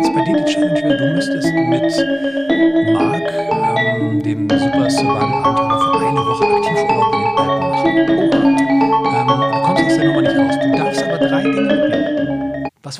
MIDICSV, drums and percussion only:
0, 0, Header, 1, 2, 480
1, 0, Start_track
1, 0, Tempo, 550964
1, 292, Time_signature, 4, 2, 24, 8
1, 1725, Tempo, 514139
1, 3165, Tempo, 480769
1, 12322, End_track
2, 0, Start_track
2, 0, Title_t, "Kendang"
2, 39, Note_on_c, 9, 63, 49
2, 39, Note_on_c, 9, 64, 42
2, 126, Note_off_c, 9, 63, 0
2, 126, Note_off_c, 9, 64, 0
2, 534, Note_on_c, 9, 62, 20
2, 622, Note_off_c, 9, 62, 0
2, 781, Note_on_c, 9, 63, 46
2, 868, Note_off_c, 9, 63, 0
2, 1016, Note_on_c, 9, 63, 47
2, 1016, Note_on_c, 9, 64, 45
2, 1103, Note_off_c, 9, 63, 0
2, 1103, Note_off_c, 9, 64, 0
2, 1254, Note_on_c, 9, 62, 18
2, 1254, Note_on_c, 9, 64, 60
2, 1342, Note_off_c, 9, 62, 0
2, 1342, Note_off_c, 9, 64, 0
2, 1380, Note_on_c, 9, 62, 17
2, 1467, Note_off_c, 9, 62, 0
2, 1722, Note_on_c, 9, 64, 50
2, 1815, Note_off_c, 9, 64, 0
2, 1848, Note_on_c, 9, 62, 19
2, 1942, Note_off_c, 9, 62, 0
2, 1967, Note_on_c, 9, 64, 43
2, 2061, Note_off_c, 9, 64, 0
2, 2207, Note_on_c, 9, 63, 49
2, 2301, Note_off_c, 9, 63, 0
2, 2325, Note_on_c, 9, 62, 20
2, 2419, Note_off_c, 9, 62, 0
2, 2440, Note_on_c, 9, 62, 19
2, 2534, Note_off_c, 9, 62, 0
2, 2565, Note_on_c, 9, 62, 19
2, 2658, Note_off_c, 9, 62, 0
2, 2674, Note_on_c, 9, 62, 15
2, 2674, Note_on_c, 9, 63, 44
2, 2674, Note_on_c, 9, 64, 52
2, 2767, Note_off_c, 9, 62, 0
2, 2767, Note_off_c, 9, 63, 0
2, 2767, Note_off_c, 9, 64, 0
2, 3155, Note_on_c, 9, 62, 19
2, 3155, Note_on_c, 9, 64, 64
2, 3255, Note_off_c, 9, 62, 0
2, 3255, Note_off_c, 9, 64, 0
2, 3283, Note_on_c, 9, 62, 17
2, 3383, Note_off_c, 9, 62, 0
2, 3409, Note_on_c, 9, 62, 26
2, 3509, Note_off_c, 9, 62, 0
2, 4137, Note_on_c, 9, 63, 73
2, 4137, Note_on_c, 9, 64, 92
2, 4237, Note_off_c, 9, 63, 0
2, 4237, Note_off_c, 9, 64, 0
2, 4381, Note_on_c, 9, 64, 80
2, 4480, Note_off_c, 9, 64, 0
2, 4499, Note_on_c, 9, 62, 29
2, 4599, Note_off_c, 9, 62, 0
2, 4619, Note_on_c, 9, 62, 27
2, 4619, Note_on_c, 9, 63, 56
2, 4719, Note_off_c, 9, 62, 0
2, 4719, Note_off_c, 9, 63, 0
2, 4852, Note_on_c, 9, 63, 66
2, 4952, Note_off_c, 9, 63, 0
2, 5328, Note_on_c, 9, 62, 29
2, 5428, Note_off_c, 9, 62, 0
2, 5451, Note_on_c, 9, 62, 25
2, 5551, Note_off_c, 9, 62, 0
2, 5577, Note_on_c, 9, 62, 25
2, 5577, Note_on_c, 9, 63, 66
2, 5577, Note_on_c, 9, 64, 73
2, 5677, Note_off_c, 9, 62, 0
2, 5677, Note_off_c, 9, 63, 0
2, 5677, Note_off_c, 9, 64, 0
2, 5695, Note_on_c, 9, 62, 23
2, 5795, Note_off_c, 9, 62, 0
2, 5819, Note_on_c, 9, 64, 58
2, 5919, Note_off_c, 9, 64, 0
2, 6055, Note_on_c, 9, 64, 81
2, 6155, Note_off_c, 9, 64, 0
2, 6300, Note_on_c, 9, 64, 68
2, 6400, Note_off_c, 9, 64, 0
2, 6413, Note_on_c, 9, 62, 26
2, 6512, Note_off_c, 9, 62, 0
2, 6532, Note_on_c, 9, 62, 27
2, 6532, Note_on_c, 9, 63, 60
2, 6632, Note_off_c, 9, 62, 0
2, 6632, Note_off_c, 9, 63, 0
2, 6766, Note_on_c, 9, 63, 61
2, 6866, Note_off_c, 9, 63, 0
2, 7251, Note_on_c, 9, 62, 28
2, 7351, Note_off_c, 9, 62, 0
2, 7371, Note_on_c, 9, 62, 26
2, 7471, Note_off_c, 9, 62, 0
2, 7488, Note_on_c, 9, 62, 26
2, 7488, Note_on_c, 9, 63, 57
2, 7488, Note_on_c, 9, 64, 74
2, 7588, Note_off_c, 9, 62, 0
2, 7588, Note_off_c, 9, 63, 0
2, 7588, Note_off_c, 9, 64, 0
2, 7599, Note_on_c, 9, 62, 24
2, 7698, Note_off_c, 9, 62, 0
2, 7712, Note_on_c, 9, 63, 75
2, 7712, Note_on_c, 9, 64, 57
2, 7811, Note_off_c, 9, 63, 0
2, 7811, Note_off_c, 9, 64, 0
2, 7956, Note_on_c, 9, 63, 69
2, 7956, Note_on_c, 9, 64, 106
2, 8056, Note_off_c, 9, 63, 0
2, 8056, Note_off_c, 9, 64, 0
2, 8200, Note_on_c, 9, 64, 67
2, 8300, Note_off_c, 9, 64, 0
2, 8324, Note_on_c, 9, 62, 26
2, 8424, Note_off_c, 9, 62, 0
2, 8445, Note_on_c, 9, 62, 25
2, 8445, Note_on_c, 9, 63, 57
2, 8545, Note_off_c, 9, 62, 0
2, 8545, Note_off_c, 9, 63, 0
2, 8679, Note_on_c, 9, 63, 60
2, 8779, Note_off_c, 9, 63, 0
2, 9173, Note_on_c, 9, 62, 23
2, 9273, Note_off_c, 9, 62, 0
2, 9289, Note_on_c, 9, 62, 24
2, 9389, Note_off_c, 9, 62, 0
2, 9415, Note_on_c, 9, 62, 26
2, 9415, Note_on_c, 9, 63, 61
2, 9415, Note_on_c, 9, 64, 68
2, 9515, Note_off_c, 9, 62, 0
2, 9515, Note_off_c, 9, 63, 0
2, 9515, Note_off_c, 9, 64, 0
2, 9533, Note_on_c, 9, 62, 22
2, 9633, Note_off_c, 9, 62, 0
2, 9644, Note_on_c, 9, 64, 64
2, 9744, Note_off_c, 9, 64, 0
2, 9887, Note_on_c, 9, 64, 82
2, 9986, Note_off_c, 9, 64, 0
2, 10121, Note_on_c, 9, 62, 23
2, 10121, Note_on_c, 9, 64, 54
2, 10221, Note_off_c, 9, 62, 0
2, 10221, Note_off_c, 9, 64, 0
2, 10362, Note_on_c, 9, 63, 49
2, 10462, Note_off_c, 9, 63, 0
2, 10606, Note_on_c, 9, 63, 64
2, 10706, Note_off_c, 9, 63, 0
2, 10863, Note_on_c, 9, 62, 21
2, 10963, Note_off_c, 9, 62, 0
2, 10982, Note_on_c, 9, 62, 21
2, 11082, Note_off_c, 9, 62, 0
2, 11097, Note_on_c, 9, 62, 26
2, 11196, Note_off_c, 9, 62, 0
2, 11215, Note_on_c, 9, 62, 28
2, 11315, Note_off_c, 9, 62, 0
2, 11334, Note_on_c, 9, 62, 26
2, 11334, Note_on_c, 9, 63, 61
2, 11334, Note_on_c, 9, 64, 58
2, 11434, Note_off_c, 9, 62, 0
2, 11434, Note_off_c, 9, 63, 0
2, 11434, Note_off_c, 9, 64, 0
2, 11455, Note_on_c, 9, 62, 25
2, 11555, Note_off_c, 9, 62, 0
2, 11565, Note_on_c, 9, 63, 50
2, 11565, Note_on_c, 9, 64, 59
2, 11665, Note_off_c, 9, 63, 0
2, 11665, Note_off_c, 9, 64, 0
2, 11686, Note_on_c, 9, 62, 27
2, 11786, Note_off_c, 9, 62, 0
2, 11803, Note_on_c, 9, 63, 37
2, 11803, Note_on_c, 9, 64, 49
2, 11903, Note_off_c, 9, 63, 0
2, 11903, Note_off_c, 9, 64, 0
2, 12037, Note_on_c, 9, 64, 32
2, 12137, Note_off_c, 9, 64, 0
2, 12174, Note_on_c, 9, 62, 12
2, 12274, Note_off_c, 9, 62, 0
2, 12281, Note_on_c, 9, 62, 12
2, 12281, Note_on_c, 9, 63, 32
2, 12322, Note_off_c, 9, 62, 0
2, 12322, Note_off_c, 9, 63, 0
2, 12322, End_track
0, 0, End_of_file